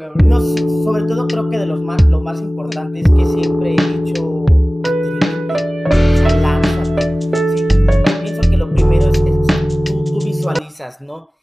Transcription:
0.15 tine electric piano E3 D4
0.20 tine electric piano F#4, kick
0.25 tine electric piano A4
0.57 closed hi-hat
1.30 closed hi-hat
1.99 kick, closed hi-hat
2.72 closed hi-hat
3.02 tine electric piano E3 D4, kick
3.09 tine electric piano F#4 G#4
3.19 tine electric piano A4
3.43 closed hi-hat
3.78 snare
4.15 closed hi-hat
4.48 kick
4.84 felt piano B4, closed hi-hat
5.22 snare
5.49 felt piano E5
5.55 felt piano D5, closed hi-hat
5.85 tine electric piano E3, felt piano C#5
5.90 fingered electric bass E1, tine electric piano D4 F#4, felt piano D5, crash, shaker
5.97 tine electric piano A4
6.16 shaker
6.25 felt piano E5
6.29 closed hi-hat, shaker
6.63 snare, shaker
6.84 shaker
6.97 felt piano D5, closed hi-hat, shaker
7.21 shaker
7.33 felt piano A4, shaker
7.57 shaker
7.70 fingered electric bass F#1, closed hi-hat, shaker
7.88 felt piano C#5, shaker
8.04 felt piano D5, snare, shaker
8.26 shaker
8.42 fingered electric bass E1, closed hi-hat, shaker
8.71 tine electric piano D3 E3
8.77 fingered electric bass E1, tine electric piano F#4, shaker
8.81 tine electric piano A4
9.01 shaker
9.14 closed hi-hat, shaker
9.49 snare, shaker
9.70 shaker
9.86 closed hi-hat, shaker
10.06 shaker
10.20 shaker
10.42 shaker
10.55 felt piano B4, closed hi-hat, shaker

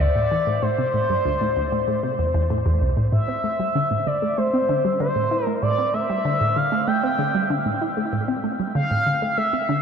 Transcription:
0.00 synth arpeggio sound D2, analog synth lead D5
0.16 synth arpeggio sound A2
0.31 synth arpeggio sound E3
0.47 synth arpeggio sound A2
0.62 synth arpeggio sound A2, analog synth lead C5
0.78 synth arpeggio sound C3
0.94 synth arpeggio sound A2
1.10 synth arpeggio sound G2
1.25 synth arpeggio sound D2
1.41 synth arpeggio sound A2
1.57 synth arpeggio sound D2
1.72 synth arpeggio sound A2
1.88 synth arpeggio sound A2
2.03 synth arpeggio sound C3
2.19 synth arpeggio sound E2
2.34 synth arpeggio sound E2
2.50 synth arpeggio sound A2
2.66 synth arpeggio sound E2
2.81 synth arpeggio sound C2
2.97 synth arpeggio sound A2
3.12 synth arpeggio sound A2, analog synth lead E5
3.28 synth arpeggio sound C4
3.44 synth arpeggio sound A3
3.60 synth arpeggio sound G3
3.75 synth arpeggio sound D3
3.91 synth arpeggio sound A2
4.07 synth arpeggio sound D3, analog synth lead D5
4.22 synth arpeggio sound A3
4.37 synth arpeggio sound A3, analog synth lead C5
4.54 synth arpeggio sound C4
4.69 synth arpeggio sound D3
4.85 synth arpeggio sound G3
5.00 synth arpeggio sound D3, analog synth lead C5
5.16 synth arpeggio sound A2
5.31 synth arpeggio sound E4
5.45 synth arpeggio sound A3, analog synth lead A#4
5.62 synth arpeggio sound A2, analog synth lead D5
5.78 synth arpeggio sound C4
5.94 synth arpeggio sound A3, analog synth lead E5
6.10 synth arpeggio sound G3
6.25 synth arpeggio sound D3
6.41 synth arpeggio sound A2
6.56 synth arpeggio sound D3, analog synth lead F5
6.72 synth arpeggio sound A3
6.87 synth arpeggio sound A3, analog synth lead G5
7.03 synth arpeggio sound C4
7.19 synth arpeggio sound D3
7.35 synth arpeggio sound G3
7.50 synth arpeggio sound D3
7.66 synth arpeggio sound A2
7.81 synth arpeggio sound E4
7.97 synth arpeggio sound A3
8.13 synth arpeggio sound A2
8.28 synth arpeggio sound C4
8.44 synth arpeggio sound A3
8.60 synth arpeggio sound G3
8.75 synth arpeggio sound D3, analog synth lead F5
8.91 synth arpeggio sound A2
9.06 synth arpeggio sound D3
9.22 synth arpeggio sound A3
9.37 synth arpeggio sound A3, analog synth lead E5
9.53 synth arpeggio sound C4
9.69 synth arpeggio sound D3

